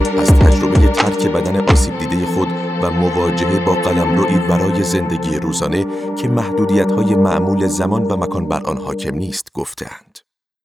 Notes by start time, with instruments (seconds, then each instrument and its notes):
Already playing: string section G3 D4 A#4
0.05 closed hi-hat
0.28 kick, closed hi-hat
0.41 kick
0.52 closed hi-hat
0.75 kick, closed hi-hat
0.99 clap, closed hi-hat
1.06 closed hi-hat
1.14 closed hi-hat
1.22 closed hi-hat
1.46 closed hi-hat
1.69 kick, clap, closed hi-hat
1.92 string section F3 C4 A4
5.67 string section G3 D4 A#4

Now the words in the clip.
از تجربه ترک بدن آسیب دیده خود و مواجهه با قلمروی ورای زندگی روزانه که محدودیت های معمول زمان و مکان بر آن حاکم نیست گفتند.